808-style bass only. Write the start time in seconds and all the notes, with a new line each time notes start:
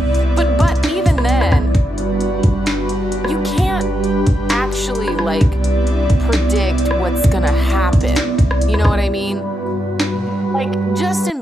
Already playing: C2
0.60 C2
1.06 C2
1.40 E2
1.52 C2
1.75 G1
2.44 G1
3.58 G1
4.27 G1
5.41 C2
6.10 C2
7.24 C2
7.93 C2
8.39 C2
8.73 E2
8.85 C2